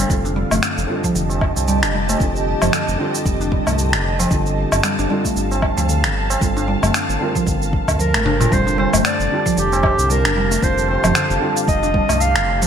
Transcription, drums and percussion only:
0.10 kick loud
0.10 shaker medium
0.25 tabla tin medium
0.25 shaker soft
0.51 tabla ge medium
0.51 low woodblock medium
0.51 shaker medium
0.63 finger snap medium
0.63 shaker medium
0.78 tabla tin soft
0.78 shaker soft
0.88 tabla tin soft
1.04 kick medium
1.04 shaker medium
1.15 shaker medium
1.30 tabla na medium
1.30 shaker soft
1.41 kick loud
1.41 tabla ge medium
1.41 low woodblock medium
1.56 tabla na medium
1.56 shaker medium
1.68 shaker medium
1.83 finger snap medium
1.83 shaker soft
2.09 tabla na medium
2.09 shaker medium
2.20 kick loud
2.20 shaker medium
2.35 tabla tin medium
2.35 shaker soft
2.62 tabla ge medium
2.62 low woodblock medium
2.62 shaker medium
2.73 finger snap medium
2.73 shaker medium
2.88 tabla tin soft
2.88 shaker soft
2.99 tabla tin soft
3.15 shaker medium
3.25 kick loud
3.25 shaker medium
3.41 shaker soft
3.52 kick loud
3.67 tabla ge medium
3.67 low woodblock medium
3.67 shaker medium
3.78 shaker medium
3.93 finger snap medium
3.93 shaker soft
4.05 tabla tin medium
4.19 tabla na medium
4.19 shaker medium
4.31 kick loud
4.31 shaker medium
4.46 tabla tin medium
4.46 shaker soft
4.72 tabla ge medium
4.72 low woodblock medium
4.72 shaker medium
4.83 finger snap medium
4.83 shaker medium
4.99 tabla tin soft
4.99 shaker soft
5.25 kick medium
5.25 shaker medium
5.36 shaker medium
5.51 tabla na medium
5.51 shaker soft
5.62 kick loud
5.62 tabla ge medium
5.62 low woodblock medium
5.77 tabla na medium
5.77 shaker medium
5.89 shaker medium
6.04 finger snap medium
6.04 shaker soft
6.30 tabla na medium
6.30 shaker medium
6.41 kick loud
6.41 shaker medium
6.57 tabla na medium
6.57 tabla tin medium
6.57 shaker soft
6.83 tabla na medium
6.83 tabla ge medium
6.83 low woodblock medium
6.83 shaker medium
6.94 finger snap medium
6.94 shaker medium
7.09 tabla tin soft
7.09 shaker soft
7.21 tabla tin medium
7.35 kick medium
7.35 shaker medium
7.46 kick loud
7.46 tabla tin soft
7.46 shaker medium
7.62 shaker soft
7.73 kick loud
7.88 kick medium
7.88 tabla ge medium
7.88 low woodblock medium
7.88 shaker medium
8.00 shaker medium
8.14 finger snap medium
8.14 shaker soft
8.25 high tom medium
8.25 tabla tin medium
8.40 mid tom medium
8.40 tabla na medium
8.40 shaker medium
8.52 kick loud
8.52 shaker medium
8.67 shaker soft
8.78 tabla na medium
8.93 tabla ge medium
8.93 low woodblock medium
8.93 shaker medium
9.05 finger snap medium
9.05 shaker medium
9.20 shaker soft
9.46 kick medium
9.46 shaker medium
9.57 tabla tin medium
9.57 shaker medium
9.72 tabla na medium
9.72 tabla tin medium
9.72 shaker soft
9.83 kick loud
9.83 tabla na medium
9.83 tabla ge medium
9.83 low woodblock medium
9.99 shaker medium
10.10 shaker medium
10.25 finger snap medium
10.25 shaker soft
10.51 shaker medium
10.63 kick loud
10.63 shaker medium
10.78 shaker soft
10.88 tabla na medium
11.04 tabla ge medium
11.04 low woodblock medium
11.04 shaker medium
11.15 finger snap medium
11.15 shaker medium
11.30 shaker soft
11.57 shaker medium
11.68 kick loud
11.68 shaker medium
11.83 shaker soft
11.94 kick loud
11.94 tabla tin medium
12.09 tabla ge medium
12.09 low woodblock medium
12.09 shaker medium
12.21 shaker medium
12.36 finger snap medium
12.36 shaker soft
12.47 tabla na soft
12.62 shaker medium

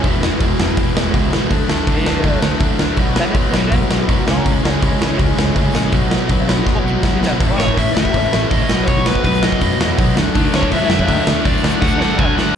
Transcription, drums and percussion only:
0.04 kick loud
0.04 open hi-hat medium
0.23 snare loud
0.40 kick loud
0.40 open hi-hat medium
0.60 snare loud
0.77 kick loud
0.77 open hi-hat medium
0.97 snare loud
1.14 kick loud
1.14 open hi-hat medium
1.33 snare loud
1.51 kick loud
1.51 open hi-hat medium
1.70 snare loud
1.87 kick loud
1.87 open hi-hat medium
2.06 snare loud
2.24 kick loud
2.24 open hi-hat medium
2.42 snare loud
2.60 kick loud
2.60 open hi-hat medium
2.79 snare loud
2.97 kick loud
2.97 open hi-hat medium
3.16 snare loud
3.35 kick loud
3.35 open hi-hat soft
3.54 snare loud
3.72 kick loud
3.72 open hi-hat medium
3.91 snare loud
4.09 kick loud
4.09 open hi-hat soft
4.28 snare loud
4.46 kick loud
4.46 open hi-hat medium
4.65 snare loud
4.83 kick loud
4.83 open hi-hat medium
5.02 snare loud
5.19 kick loud
5.19 open hi-hat medium
5.39 snare loud
5.56 kick loud
5.56 open hi-hat medium
5.75 snare medium
5.92 kick loud
5.92 open hi-hat medium
6.11 snare loud
6.29 kick loud
6.29 open hi-hat medium
6.49 snare loud
6.67 kick loud
6.67 snare medium
7.03 kick loud
7.03 snare medium
7.23 snare medium
7.40 kick loud
7.40 open hi-hat medium
7.60 snare loud
7.68 kick medium
7.78 kick medium
7.78 open hi-hat medium
7.97 snare loud
8.05 kick medium
8.14 kick loud
8.14 open hi-hat medium
8.33 snare loud
8.51 kick loud
8.51 open hi-hat medium
8.70 snare loud
8.87 kick loud
8.87 open hi-hat medium
9.06 snare loud
9.15 kick medium
9.24 kick medium
9.24 open hi-hat medium
9.43 snare loud
9.52 kick medium
9.61 kick medium
9.61 open hi-hat medium
9.81 snare loud
9.98 kick loud
9.98 open hi-hat medium
10.17 snare loud
10.35 kick loud
10.35 open hi-hat medium
10.54 snare loud
10.63 kick medium
10.71 kick medium
10.71 open hi-hat medium
10.90 snare loud
10.99 kick medium
11.08 kick medium
11.08 open hi-hat medium
11.27 snare loud
11.45 kick loud
11.45 open hi-hat medium
11.64 snare loud
11.82 kick loud
11.82 snare medium
12.01 snare medium
12.19 kick loud
12.38 snare medium

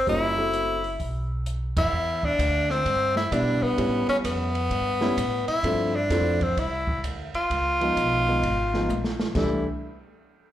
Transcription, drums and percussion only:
0.07 kick soft
0.07 open hi-hat soft
0.53 closed hi-hat medium
0.84 open hi-hat soft
1.00 kick soft
1.00 open hi-hat soft
1.46 closed hi-hat medium
1.77 kick medium
1.77 ride medium
2.23 kick soft
2.39 kick soft
2.39 hi-hat pedal soft
2.39 ride medium
2.70 snare soft
2.85 kick soft
2.85 ride medium
3.16 snare soft
3.32 kick soft
3.32 hi-hat pedal medium
3.32 ride medium
3.78 kick soft
3.78 ride medium
4.09 snare soft
4.09 ride soft
4.24 kick soft
4.24 hi-hat pedal soft
4.24 ride medium
4.55 ride soft
4.71 kick soft
4.71 ride medium
5.01 snare medium
5.17 kick soft
5.17 hi-hat pedal medium
5.17 ride medium
5.48 ride soft
5.64 kick soft
5.64 ride medium
6.10 kick soft
6.10 snare soft
6.10 hi-hat pedal medium
6.10 ride medium
6.41 kick soft
6.41 ride soft
6.57 kick soft
6.57 ride medium
6.87 kick soft
7.03 kick soft
7.03 hi-hat pedal soft
7.03 ride medium
7.34 ride soft
7.50 kick soft
7.50 ride medium
7.81 ride soft
7.97 kick soft
7.97 hi-hat pedal medium
7.97 ride medium
8.43 kick soft
8.43 ride medium
8.74 snare soft
8.89 hi-hat pedal soft
8.89 high tom soft
9.04 snare medium
9.19 snare medium
9.35 kick medium
9.35 snare medium
9.35 crash medium

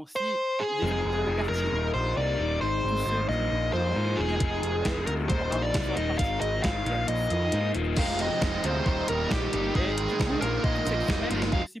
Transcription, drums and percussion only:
4.40 kick loud
4.40 closed hi-hat medium
4.63 closed hi-hat soft
4.85 kick loud
4.85 snare medium
4.85 closed hi-hat medium
5.07 closed hi-hat medium
5.30 kick loud
5.30 closed hi-hat medium
5.52 closed hi-hat medium
5.74 kick loud
5.74 snare loud
5.74 closed hi-hat medium
5.97 closed hi-hat medium
6.19 kick loud
6.19 closed hi-hat medium
6.42 closed hi-hat medium
6.64 kick loud
6.64 snare medium
6.64 closed hi-hat medium
6.86 closed hi-hat medium
7.08 closed hi-hat medium
7.30 closed hi-hat medium
7.52 closed hi-hat medium
7.75 closed hi-hat medium
7.96 kick loud
7.96 crash medium
8.19 closed hi-hat medium
8.41 kick loud
8.41 snare loud
8.64 closed hi-hat medium
8.86 kick loud
9.08 closed hi-hat medium
9.31 kick loud
9.31 snare loud
9.53 closed hi-hat medium
9.75 kick loud
9.98 closed hi-hat medium
10.20 kick loud
10.20 snare loud
10.42 closed hi-hat medium
10.64 kick loud
10.87 closed hi-hat medium
11.08 kick loud
11.08 snare loud
11.31 closed hi-hat medium
11.42 snare medium
11.52 kick loud

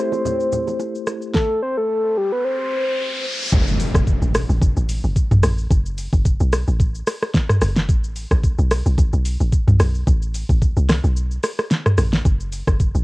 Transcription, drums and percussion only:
0.12 high bongo soft
0.12 low bongo medium
0.12 shaker medium
0.25 low conga medium
0.25 shaker medium
0.40 shaker medium
0.52 low conga medium
0.52 shaker loud
0.67 low bongo medium
0.67 shaker soft
0.80 high bongo medium
0.80 shaker medium
0.95 shaker medium
1.07 cross-stick loud
1.07 shaker medium
1.22 shaker soft
1.34 kick loud
1.34 snare medium
3.53 kick loud
3.53 shaker medium
3.68 shaker medium
3.80 open hi-hat medium
3.80 shaker medium
3.95 kick loud
3.95 cross-stick medium
3.95 shaker medium
4.07 kick loud
4.07 shaker medium
4.22 shaker medium
4.35 cross-stick loud
4.35 open hi-hat medium
4.35 shaker loud
4.50 shaker medium
4.62 kick loud
4.62 shaker medium
4.77 shaker medium
4.89 open hi-hat medium
4.89 shaker loud
5.04 shaker soft
5.16 kick loud
5.16 shaker medium
5.31 mid tom loud
5.31 shaker medium
5.43 cross-stick loud
5.43 open hi-hat medium
5.43 shaker loud
5.58 shaker medium
5.71 kick loud
5.71 shaker medium
5.86 shaker medium
5.98 open hi-hat soft
5.98 shaker medium
6.13 kick loud
6.13 shaker medium
6.25 kick loud
6.25 shaker medium
6.40 shaker medium
6.52 cross-stick loud
6.52 open hi-hat medium
6.52 shaker loud
6.68 shaker medium
6.80 kick loud
6.80 shaker medium
6.95 shaker medium
7.07 cross-stick loud
7.07 open hi-hat medium
7.07 shaker loud
7.22 cross-stick medium
7.22 shaker soft
7.34 kick medium
7.34 snare medium
7.34 shaker medium
7.49 cross-stick loud
7.49 mid tom loud
7.49 shaker medium
7.61 cross-stick loud
7.61 open hi-hat medium
7.61 shaker medium
7.76 snare medium
7.76 shaker medium
7.89 kick loud
7.89 shaker medium
8.04 shaker medium
8.16 open hi-hat medium
8.16 shaker medium
8.31 kick loud
8.31 cross-stick medium
8.31 shaker medium
8.44 kick loud
8.44 shaker medium
8.59 shaker medium
8.71 cross-stick loud
8.71 open hi-hat medium
8.71 shaker medium
8.86 shaker medium
8.98 kick loud
8.98 shaker medium
9.13 shaker medium
9.25 open hi-hat medium
9.25 shaker loud
9.40 shaker soft
9.52 kick loud
9.52 shaker medium
9.68 mid tom loud
9.68 shaker medium
9.80 cross-stick loud
9.80 open hi-hat medium
9.80 shaker medium
9.95 shaker medium
10.07 kick loud
10.07 shaker medium
10.22 shaker medium
10.34 open hi-hat medium
10.34 shaker medium
10.49 kick loud
10.49 shaker medium
10.62 kick loud
10.62 shaker medium
10.77 shaker medium
10.89 cross-stick loud
10.89 snare medium
10.89 open hi-hat medium
10.89 shaker loud
11.04 shaker medium
11.17 shaker medium
11.31 shaker medium
11.43 cross-stick loud
11.43 open hi-hat medium
11.43 shaker loud
11.59 cross-stick medium
11.59 shaker soft
11.71 snare medium
11.71 shaker medium
11.86 cross-stick loud
11.86 mid tom loud
11.86 shaker medium
11.98 cross-stick loud
11.98 open hi-hat medium
11.98 shaker loud
12.13 snare medium
12.13 shaker medium
12.25 kick loud
12.25 shaker medium
12.40 shaker medium
12.52 open hi-hat medium
12.52 shaker medium
12.67 kick loud
12.67 cross-stick medium
12.67 shaker medium
12.80 kick loud
12.80 shaker medium
12.95 shaker medium

